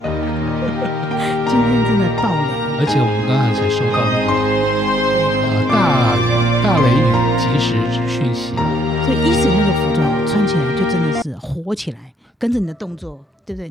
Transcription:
Already playing: A#3 D#4 A#4 D#5 G5 A#5
0.04 D#2 D#3 G3 A#3 D#4 G4 A#4 D#5
0.21 A#3 D#4
0.38 A#2 G3 A#4
0.58 A#3 D#5
0.75 G3 G4 G5
0.93 A#3 A#5
1.09 A#3 G4 G5
1.14 G3
1.28 A#3 A#4
1.45 A#1 A#2 G3 A#4 A#5
1.62 A#3 D#4
1.81 G3 A#3
1.98 A#3 D#5
2.15 G3 G4 A#4 G5 A#5
2.33 A#3
2.50 G3 A#3 G5
2.69 A#3 A#4
2.85 G#1 G#2 C4 D#4 G#4 C5 G#5
3.05 C4
3.23 C4 G#4
3.39 C5
3.57 G#4 D#5
3.75 G#5
3.92 C4 D#5 D#6
4.11 G#4
4.28 D#3 C5 C6
4.46 C4
4.63 C4 G#4
4.98 G#4 D#5
5.15 G#5
5.33 C4 D#5
5.51 G#4
5.69 A#1 A#2 F4 D5 D6
5.86 A#3
6.04 A#3 F4
6.22 A#4
6.40 F4
6.77 A#3 C5 C6
6.96 F4
7.13 F3 A#4 A#5
7.32 A#3
7.49 A#3 F4
7.67 A#4
7.86 F4 C5
8.04 F5
8.21 A#3 C5
8.39 F4
8.56 D#2 D#3 A#3 G4 A#4 A#5
8.76 D#4
8.92 A#3 A#4
9.13 D#5
9.29 G4 G5
9.49 A#5
9.66 A#3 G5
10.02 A#2 A#3 G4 G5
10.21 D#4
10.39 A#3
10.76 D#2 G4 G5
10.95 A#5
11.15 A#3 F4 F5 G5

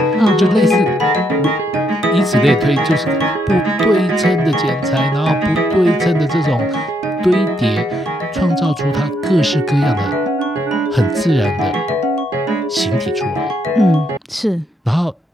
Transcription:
Already playing: D#4 B4 A5
0.12 A3
0.27 F#3 F#4 G#4 C#6
0.41 G#3 D#5
0.56 A3 G#4 B4
0.70 F#3 G#4 G#5
0.86 C#3 F#4
1.00 D#3 A4 F#5 B5
1.15 F#3 D#5
1.30 D#3 C#4 A4
1.44 D#3 E4 G#5 C#6
1.59 G#4
1.74 C#3 D#4 D#5 G#5
1.88 G#3
2.03 E3 E4 G#4 D#6
2.18 F#3 D#5
2.32 G#3 F#4 D#5
2.47 E3 G#4 F#5
2.62 C#3 E4
2.76 D#3 G#4 G#5 C#6
2.91 E3 D#5
3.06 D#3 C#4 C#5
3.21 D#3 G#5 C#6
3.35 G#4
3.50 C#3 D#4 D#5 G#5
3.65 G#3
3.79 E3 E4 G#4 D#6
3.94 F#3 D#5
4.09 G#3 F#4 D#5
4.24 E3 G#4 F#5
4.38 C#3 E4
4.53 D#3 G#4 G#5 C#6
4.68 E3 D#5
4.82 D#3 C#4 C#5
4.97 D#3 G#5 C#6
5.12 G#4
5.26 C#3 D#4 D#5 G#5
5.41 G#3
5.55 E3 E4 G#4 D#6
5.71 F#3 D#5
5.85 G#3 F#4 D#5
6.00 E3 G#4 F#5
6.15 C#3 E4
6.29 D#3 G#4 G#5 C#6
6.44 E3 D#5
6.59 D#3 C#4 C#5
6.74 D#3 G#5 C#6
6.88 G#4
7.03 C#3 D#4 D#5 G#5
7.17 G#3
7.32 E3 E4 G#4 D#6
7.47 F#3 D#5
7.62 G#3 F#4 D#5
7.76 E3 G#4 F#5
7.91 C#3 E4
8.06 D#3 G#4 G#5 C#6
8.20 E3 D#5
8.35 D#3 C#4 C#5
8.50 C#4 D4 F#5
8.65 C#6
8.79 C#3 D4 G#4 C#5
8.94 G#3 D4 B5
9.09 D4 G#4
9.23 F#3 E4
9.38 G#3 C#5
9.42 D4
9.53 F#4 G#4
9.68 C#3 G#5
9.73 D4
9.82 D3 E4 F#5
9.97 E3 G#4 C#6
10.04 D4
10.11 D3 B4 E5
10.26 C#4 F#5
10.35 D4
10.41 C#6
10.56 C#3 G#4 C#5
10.66 D4
10.71 G#3 D4 B5
10.86 G#4
10.96 F#3 D4 E4
11.14 G#3 C#5
11.27 D4 F#4 G#4
11.44 C#3 G#5
11.58 D3 D4 E4 F#5
11.74 E3 G#4 C#6
11.88 D3 B4 E5
12.03 C#4 F#5
12.18 C#6
12.32 C#3 G#4 C#5
12.47 G#3 D4 B5
12.62 G#4
12.77 F#3 E4
12.91 G#3 C#5
13.06 F#4 G#4
13.21 C#3 G#5
13.36 D3 E4 F#5
13.50 G#4 C#6
13.65 D3 B4 E5
13.80 C#4 F#5
13.94 C#6
14.09 C#3 G#4 C#5

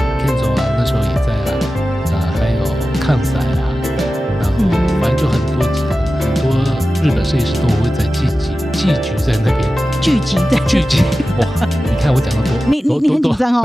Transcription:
Already playing: C2 C3 D3 A#3 C4 E4 G4 A4 E5 G5
0.00 A4 D5
0.28 C5, cabasa
0.43 cabasa
0.57 E5, snare, cabasa
0.86 C2, cabasa
1.02 cabasa
1.16 D5, kick, cabasa
1.45 C3 A#3 E4 A4 D5, cabasa
1.61 snare, cabasa
1.75 G1 C5, cabasa
2.05 E2, cabasa
2.21 cabasa
2.33 C2 C3 A#3 E4 A4 D5, kick, cabasa
2.66 cabasa
2.81 cabasa
2.95 snare, cabasa
3.24 C2, cabasa
3.40 cabasa
3.53 kick, cabasa
3.82 C3 A#3 E4 A4 E5, cabasa
3.97 C3 A#3 E4 A4 D5, snare, cabasa
4.14 cabasa
4.28 G1
4.42 G1, kick, cabasa
4.59 cabasa
4.70 D2 D3 F3 G3 A3 E4 F4 A4 C5, kick, cabasa
4.88 open hi-hat
5.01 C5, cabasa
5.18 open hi-hat, cabasa
5.33 snare, cabasa
5.48 open hi-hat
5.61 D2 D5, cabasa
5.77 open hi-hat, cabasa
5.90 E5, kick, cabasa
6.06 open hi-hat
6.19 D3 A3 E4 F4 G4 C5, cabasa
6.36 snare, open hi-hat, cabasa
6.50 A1, cabasa
6.66 open hi-hat
6.80 F2, cabasa
6.95 open hi-hat, cabasa
7.08 D2 D3 A3 D4 E4 F4 G4 C5, kick, cabasa
7.25 open hi-hat
7.40 cabasa
7.55 open hi-hat, cabasa
7.69 snare, cabasa
7.84 open hi-hat
7.98 D2, cabasa
8.14 open hi-hat, cabasa
8.28 kick, cabasa
8.44 open hi-hat
8.59 cabasa
8.74 snare, open hi-hat, cabasa
8.87 C3 A#3 E4 A4 D5, cabasa
9.03 open hi-hat
9.17 C2 A#3 C4 A4, kick, cabasa
9.33 open hi-hat, cabasa
9.46 C2 C3 A#3 E4 A4 D5, kick, cabasa
9.63 open hi-hat
9.77 C5, cabasa
9.93 open hi-hat, cabasa
10.07 snare, cabasa
10.22 open hi-hat
10.37 C2 D5, cabasa
10.53 open hi-hat, cabasa
10.66 C5, kick, cabasa
10.82 open hi-hat
10.95 C3 A#3 E4 A4 D5, cabasa
11.12 snare, open hi-hat, cabasa
11.26 G1, cabasa
11.42 open hi-hat
11.55 E2, cabasa
11.71 open hi-hat, cabasa
11.84 C2 C3 A#3 E4 A4 D5, kick, cabasa
12.01 open hi-hat
12.16 cabasa
12.31 open hi-hat, cabasa
12.46 snare, cabasa
12.61 open hi-hat

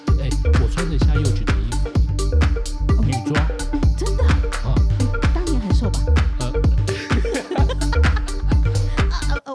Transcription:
Already playing: D4
0.07 G1 G4, kick, tambourine
0.22 closed hi-hat
0.31 D4, open hi-hat, tambourine
0.45 D2 A#4, low bongo
0.55 kick, snare, clap, tambourine
0.68 D1
0.78 G4, clap, open hi-hat, tambourine
0.92 G1
1.01 D4, kick, tambourine
1.15 A#4, snare, mid tom
1.25 D1, snare, mid tom, open hi-hat, tambourine, low bongo
1.48 G4, kick, snare, clap, tambourine
1.62 snare
1.72 G1 D4, open hi-hat, tambourine
1.85 A#4, snare
1.95 G1, kick, tambourine
2.09 mid tom
2.19 G4, open hi-hat, tambourine
2.32 D2, low bongo
2.42 D4, kick, snare, clap, tambourine
2.56 D1 A#4
2.66 open hi-hat, tambourine
2.79 G1
2.89 G4, kick, tambourine
3.03 snare, mid tom
3.12 G5, open hi-hat, tambourine
3.26 D4
3.35 kick, snare, clap, tambourine
3.50 low bongo
3.59 D1 D4, open hi-hat, tambourine
3.73 D1 D4, snare
3.83 G1, kick, tambourine
3.97 closed hi-hat
4.06 G4, open hi-hat, tambourine
4.20 D2, low bongo
4.30 D4, kick, snare, clap, tambourine
4.43 D1 A#4
4.53 clap, open hi-hat, tambourine
4.67 G1
4.77 G4, kick, tambourine
4.90 snare, mid tom
5.00 D1 D4, snare, mid tom, open hi-hat, tambourine, low bongo
5.14 A#4
5.23 kick, snare, clap, tambourine
5.37 snare
5.47 G1 G4, open hi-hat, tambourine
5.61 snare
5.70 G1 D4, kick, tambourine
5.84 A#4, mid tom
5.94 open hi-hat, tambourine
6.07 D2, low bongo
6.17 G4, kick, snare, clap, tambourine
6.31 D1
6.40 D4, open hi-hat, tambourine
6.54 G1 A#4
6.64 kick, tambourine
6.77 snare, mid tom
6.88 G4, open hi-hat, tambourine
7.01 closed hi-hat
7.11 D4, kick, clap, tambourine
7.25 A#4, low bongo
7.33 snare, open hi-hat, tambourine
7.58 G1 G4, kick, tambourine
7.72 closed hi-hat
7.81 D4, open hi-hat, tambourine
7.95 D2 A#4, low bongo
8.04 kick, snare, clap, tambourine
8.18 D1
8.28 G4, open hi-hat, tambourine
8.42 G1
8.52 D4, kick, tambourine
8.65 A#4, snare, mid tom
8.75 D1, snare, mid tom, open hi-hat, tambourine, low bongo
8.98 G4, kick, clap, tambourine
9.22 G1 D4, open hi-hat, tambourine
9.36 A#4, snare

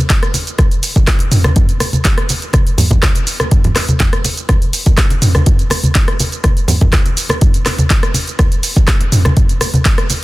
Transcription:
0.10 kick, clap, closed hi-hat, muted conga, shaker
0.23 cross-stick, closed hi-hat, shaker
0.34 open hi-hat, muted conga, shaker
0.47 closed hi-hat, shaker
0.58 kick, cross-stick, closed hi-hat, muted conga, high conga, shaker
0.71 closed hi-hat, shaker
0.83 open hi-hat, shaker
0.96 kick, closed hi-hat, muted conga, shaker
1.07 kick, cross-stick, clap, closed hi-hat, shaker
1.19 closed hi-hat, muted conga, shaker
1.32 mid tom, open hi-hat, shaker
1.44 cross-stick, muted conga, high conga, shaker
1.56 kick, closed hi-hat, mid tom, shaker
1.69 closed hi-hat, shaker
1.80 cross-stick, open hi-hat, muted conga, shaker
1.93 closed hi-hat, high conga, shaker
2.04 kick, clap, closed hi-hat, muted conga, shaker
2.18 cross-stick, closed hi-hat, shaker
2.29 open hi-hat, muted conga, shaker
2.42 closed hi-hat, shaker
2.53 kick, cross-stick, closed hi-hat, muted conga, high conga, shaker
2.67 closed hi-hat, shaker
2.78 open hi-hat, low conga, shaker
2.91 kick, closed hi-hat, muted conga, low conga, shaker
3.03 kick, cross-stick, clap, closed hi-hat, high conga, shaker
3.15 closed hi-hat, muted conga, shaker
3.27 open hi-hat, shaker
3.40 cross-stick, muted conga, shaker
3.51 kick, closed hi-hat, mid tom, shaker
3.64 closed hi-hat, low conga, shaker
3.75 cross-stick, clap, open hi-hat, muted conga, shaker
3.89 closed hi-hat, high conga, shaker
4.00 kick, clap, closed hi-hat, muted conga, low conga, shaker
4.13 cross-stick, closed hi-hat, shaker
4.25 open hi-hat, muted conga, shaker
4.37 closed hi-hat, shaker
4.49 kick, cross-stick, closed hi-hat, muted conga, high conga, shaker
4.62 closed hi-hat, shaker
4.73 open hi-hat, shaker
4.86 kick, closed hi-hat, muted conga, high conga, shaker
4.98 kick, cross-stick, clap, closed hi-hat, shaker
5.10 closed hi-hat, muted conga, shaker
5.22 mid tom, open hi-hat, shaker
5.35 cross-stick, muted conga, high conga, shaker
5.46 kick, closed hi-hat, mid tom, shaker
5.59 closed hi-hat, shaker
5.70 cross-stick, open hi-hat, muted conga, shaker
5.83 closed hi-hat, high conga, shaker
5.95 kick, clap, closed hi-hat, muted conga, shaker
6.08 cross-stick, closed hi-hat, shaker
6.20 open hi-hat, muted conga, shaker
6.32 closed hi-hat, shaker
6.44 kick, cross-stick, closed hi-hat, muted conga, high conga, shaker
6.57 closed hi-hat, shaker
6.68 open hi-hat, low conga, shaker
6.81 kick, closed hi-hat, muted conga, low conga, shaker
6.93 kick, cross-stick, clap, closed hi-hat, high conga, shaker
7.06 closed hi-hat, muted conga, shaker
7.17 open hi-hat, shaker
7.29 cross-stick, muted conga, shaker
7.41 kick, closed hi-hat, mid tom, shaker
7.54 closed hi-hat, shaker
7.66 cross-stick, clap, open hi-hat, muted conga, shaker
7.78 closed hi-hat, high conga, shaker
7.90 kick, clap, closed hi-hat, muted conga, shaker
8.03 cross-stick, closed hi-hat, shaker
8.14 open hi-hat, muted conga, shaker
8.27 closed hi-hat, shaker
8.39 kick, cross-stick, closed hi-hat, muted conga, high conga, shaker
8.52 closed hi-hat, shaker
8.63 open hi-hat, shaker
8.76 kick, closed hi-hat, muted conga, shaker
8.88 kick, cross-stick, clap, closed hi-hat, shaker
9.01 closed hi-hat, muted conga, shaker
9.12 mid tom, open hi-hat, shaker
9.25 cross-stick, closed hi-hat, muted conga, high conga, shaker
9.37 kick, closed hi-hat, mid tom, shaker
9.49 closed hi-hat, shaker
9.61 cross-stick, open hi-hat, muted conga, shaker
9.74 closed hi-hat, high conga, shaker
9.85 kick, clap, closed hi-hat, muted conga, shaker
9.98 cross-stick, closed hi-hat, shaker
10.10 open hi-hat, muted conga, shaker

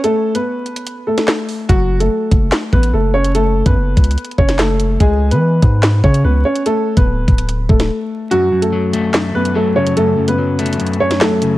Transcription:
0.04 A3 A4, closed hi-hat
0.35 B3 B4, closed hi-hat
0.66 closed hi-hat
0.76 closed hi-hat
0.87 closed hi-hat
1.07 A3 A4
1.18 snare, closed hi-hat
1.28 snare, clap
1.49 open hi-hat
1.69 F#1 F#3 F#4, kick, closed hi-hat
2.00 A3 A4, closed hi-hat
2.31 F#1, kick, closed hi-hat
2.52 snare, clap, closed hi-hat
2.73 A1 B3 B4, kick
2.83 closed hi-hat
2.93 F#1 A3 A4
3.14 C#4 C#5
3.25 closed hi-hat
3.35 A3 A4, closed hi-hat
3.66 F#2 B3 B4, kick, closed hi-hat
3.76 F#1
3.97 C#2, kick, closed hi-hat
4.04 closed hi-hat
4.11 closed hi-hat
4.18 closed hi-hat
4.24 closed hi-hat
4.31 closed hi-hat
4.38 F#1 C#4 C#5, kick
4.49 snare, closed hi-hat
4.59 A3 A4, snare, clap
4.80 closed hi-hat
5.00 C#2 G#3 G#4, kick, closed hi-hat
5.31 E3 B3 B4, closed hi-hat
5.62 G#2, kick, closed hi-hat
5.83 snare, clap, closed hi-hat
6.04 C#3 C#4 C#5, kick
6.14 closed hi-hat
6.24 C#2 B3 B4
6.45 C#4 C#5
6.56 closed hi-hat
6.66 A3 A4, closed hi-hat
6.97 D1 B3 B4, kick, closed hi-hat
7.07 D1
7.28 D1, kick, closed hi-hat
7.38 closed hi-hat
7.49 closed hi-hat
7.69 D1 A3 A4, kick
7.80 snare, closed hi-hat
8.31 F#2 F#3 F#4, closed hi-hat
8.52 F#2
8.62 A3 A4, closed hi-hat
8.73 F#3
8.93 A3, closed hi-hat
9.14 F#2, snare, clap, closed hi-hat
9.34 F#2 B3 B4
9.45 closed hi-hat
9.55 F#3 A3 A4
9.76 C#3 C#4 C#5
9.87 closed hi-hat
9.97 F#2 A3 A4, closed hi-hat
10.18 F#2
10.28 B3 B4, closed hi-hat
10.38 F#3
10.59 A3, closed hi-hat
10.66 closed hi-hat
10.73 closed hi-hat
10.80 F#2, closed hi-hat
10.87 closed hi-hat
10.93 closed hi-hat
11.00 F#2 C#4 C#5
11.11 snare, closed hi-hat
11.21 F#3 A3 A4, snare, clap
11.42 C#3, closed hi-hat

